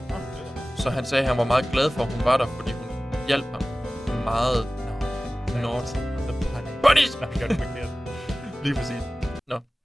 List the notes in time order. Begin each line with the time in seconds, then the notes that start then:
Already playing: G2 C4 G4 B4 D5 E5 G5 A5
0.09 E2 B2 B3 G4 E5, kick, hi-hat pedal, open hi-hat
0.21 floor tom, open hi-hat
0.33 E2, hi-hat pedal, open hi-hat
0.44 hi-hat pedal
0.56 B3 G4 G5, floor tom, hi-hat pedal, open hi-hat
0.79 B3 G4 E5, kick, snare, hi-hat pedal, open hi-hat
1.02 B3 G4 E5, hi-hat pedal, open hi-hat
1.25 B3 G4 E5, kick, snare
1.38 snare
1.48 E2 B3 G4 E5, snare
1.62 snare
1.72 D2 B3 G4 B4 E5, kick, snare
1.85 snare
1.96 G1 B3 G4 E5 A5, snare
2.09 snare
2.19 A1 A2 E3 B3 A4 C5, kick, hi-hat pedal, open hi-hat
2.42 B3 A4 C5, floor tom, hi-hat pedal, open hi-hat
2.66 B3 A4 C5, kick, snare, hi-hat pedal, open hi-hat
2.88 B1 B3 A4 C5, hi-hat pedal, open hi-hat
3.12 B3 A4 C5, kick, hi-hat pedal, open hi-hat
3.35 B3 A4 C5, hi-hat pedal, open hi-hat
3.60 A1 B3 A4 D5, kick, snare, hi-hat pedal, open hi-hat
3.73 floor tom
3.83 F1 B3 A4 C5, hi-hat pedal, open hi-hat
3.96 floor tom
4.07 G1 G2 D3 B3 G4 D5, kick, hi-hat pedal, open hi-hat
4.30 B3 G4 D5, floor tom, hi-hat pedal, open hi-hat
4.43 open hi-hat
4.54 B3 G4 D5, kick, snare, hi-hat pedal, open hi-hat
4.66 hi-hat pedal
4.77 B3 G4 F5, hi-hat pedal, open hi-hat
5.01 B3 G4 D5, kick, hi-hat pedal, open hi-hat
5.13 snare
5.24 G1 B3 G4 D5, hi-hat pedal, open hi-hat
5.47 B1 B3 G4 D5, kick, snare, hi-hat pedal, open hi-hat
5.60 floor tom
5.71 B1 B3 G4 E5, hi-hat pedal, open hi-hat
5.83 floor tom
5.95 C2 G2 C4 G4 E5, kick, hi-hat pedal, open hi-hat
6.18 C4 G4 A4, floor tom, hi-hat pedal, open hi-hat
6.30 open hi-hat
6.41 C4 G4 B4, kick, snare, hi-hat pedal, open hi-hat
6.53 hi-hat pedal
6.65 D2 C4 G4 E5, hi-hat pedal, open hi-hat
6.88 C4 G4 C5, kick, hi-hat pedal, open hi-hat
7.00 snare
7.12 C4 G4 D5, hi-hat pedal, open hi-hat
7.35 C2 C4 G4 E5, kick, snare, hi-hat pedal, open hi-hat
7.47 floor tom
7.59 E2 B2 B3 G4 E5, kick, hi-hat pedal, open hi-hat
7.71 floor tom
7.82 E2, hi-hat pedal, open hi-hat
8.05 B3 G4 B4, floor tom, hi-hat pedal, open hi-hat
8.29 B3 G4 E5, kick, snare, hi-hat pedal, open hi-hat
8.53 B3 G4 A4, hi-hat pedal, open hi-hat
8.76 B3 G4 E5, kick, hi-hat pedal, open hi-hat
8.88 snare
8.99 E2 B3 G4 E5, hi-hat pedal, open hi-hat
9.22 D2 B3 E4 G4 B4 D5, kick, snare
9.34 snare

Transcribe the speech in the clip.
Nå, det er meget. Så han sagde, at han var meget glad for, at hun var der, fordi hun hjalp ham meget. Naughty. Naughty. så. Og så punish. Punish! Når han gør det forkert. Lige præcis. Nå.